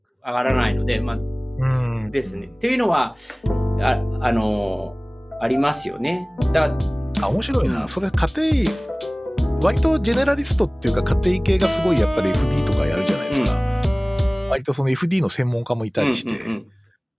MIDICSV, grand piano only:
0, 0, Header, 1, 2, 480
1, 0, Start_track
1, 0, Key_signature, 1, "major"
1, 0, Tempo, 740741
1, 320, Time_signature, 4, 2, 24, 8
1, 9435, End_track
2, 0, Start_track
2, 0, Title_t, "Grand piano"
2, 0, Program_c, 0, 0
2, 300, Note_on_c, 0, 59, 61
2, 315, Note_on_c, 0, 62, 55
2, 328, Note_on_c, 0, 66, 57
2, 342, Note_on_c, 0, 69, 66
2, 2204, Note_off_c, 0, 59, 0
2, 2212, Note_off_c, 0, 62, 0
2, 2218, Note_off_c, 0, 66, 0
2, 2225, Note_off_c, 0, 69, 0
2, 2225, Note_on_c, 0, 57, 52
2, 2240, Note_on_c, 0, 64, 58
2, 2253, Note_on_c, 0, 65, 58
2, 2267, Note_on_c, 0, 59, 65
2, 2268, Note_on_c, 0, 69, 74
2, 2285, Note_off_c, 0, 57, 0
2, 3442, Note_on_c, 0, 76, 56
2, 3580, Note_off_c, 0, 76, 0
2, 3587, Note_on_c, 0, 77, 63
2, 3673, Note_off_c, 0, 77, 0
2, 3678, Note_on_c, 0, 79, 61
2, 3902, Note_off_c, 0, 79, 0
2, 3917, Note_on_c, 0, 81, 60
2, 4125, Note_off_c, 0, 59, 0
2, 4134, Note_off_c, 0, 64, 0
2, 4134, Note_on_c, 0, 59, 68
2, 4141, Note_off_c, 0, 65, 0
2, 4142, Note_off_c, 0, 81, 0
2, 4148, Note_off_c, 0, 69, 0
2, 4148, Note_on_c, 0, 62, 62
2, 4163, Note_on_c, 0, 63, 49
2, 4178, Note_on_c, 0, 67, 72
2, 4204, Note_on_c, 0, 64, 60
2, 4214, Note_off_c, 0, 63, 0
2, 5583, Note_off_c, 0, 67, 0
2, 5609, Note_on_c, 0, 74, 55
2, 5610, Note_on_c, 0, 69, 46
2, 5747, Note_off_c, 0, 69, 0
2, 5747, Note_off_c, 0, 74, 0
2, 5758, Note_on_c, 0, 76, 61
2, 5760, Note_on_c, 0, 71, 52
2, 5840, Note_off_c, 0, 76, 0
2, 5841, Note_off_c, 0, 71, 0
2, 5845, Note_on_c, 0, 72, 64
2, 5848, Note_on_c, 0, 67, 54
2, 5985, Note_off_c, 0, 72, 0
2, 5987, Note_off_c, 0, 67, 0
2, 5998, Note_on_c, 0, 71, 54
2, 6001, Note_on_c, 0, 66, 46
2, 6041, Note_off_c, 0, 59, 0
2, 6048, Note_off_c, 0, 62, 0
2, 6073, Note_on_c, 0, 59, 69
2, 6076, Note_off_c, 0, 64, 0
2, 6087, Note_on_c, 0, 63, 64
2, 6100, Note_on_c, 0, 64, 66
2, 6115, Note_on_c, 0, 68, 75
2, 6222, Note_off_c, 0, 71, 0
2, 6224, Note_off_c, 0, 66, 0
2, 7017, Note_off_c, 0, 59, 0
2, 7024, Note_off_c, 0, 63, 0
2, 7026, Note_on_c, 0, 58, 67
2, 7031, Note_off_c, 0, 64, 0
2, 7039, Note_off_c, 0, 68, 0
2, 7043, Note_on_c, 0, 75, 61
2, 7056, Note_on_c, 0, 52, 56
2, 7070, Note_on_c, 0, 66, 55
2, 7108, Note_off_c, 0, 66, 0
2, 7112, Note_on_c, 0, 68, 69
2, 7974, Note_off_c, 0, 58, 0
2, 7982, Note_off_c, 0, 75, 0
2, 7989, Note_off_c, 0, 52, 0
2, 7995, Note_on_c, 0, 57, 68
2, 8004, Note_on_c, 0, 59, 62
2, 8011, Note_on_c, 0, 62, 62
2, 8017, Note_off_c, 0, 68, 0
2, 8018, Note_on_c, 0, 66, 74
2, 8676, Note_off_c, 0, 57, 0
2, 8681, Note_off_c, 0, 59, 0
2, 8684, Note_off_c, 0, 62, 0
2, 8688, Note_off_c, 0, 66, 0
2, 9435, End_track
0, 0, End_of_file